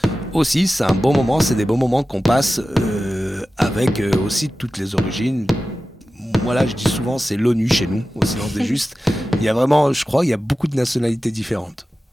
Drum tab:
BD |o---------o--o--|o---------o-----|o---------o--o--|o---------o-----|

BD |o---------o--o--|o---------o-----|o---------o--o--|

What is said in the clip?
aussi, c'est un bon moment, c'est des bons moments qu'on passe avec aussi toutes les origines. Moi là, je dis souvent, c'est l'ONU chez nous, au silence des justes. Il y a vraiment, je crois, il y a beaucoup de nationalités différentes.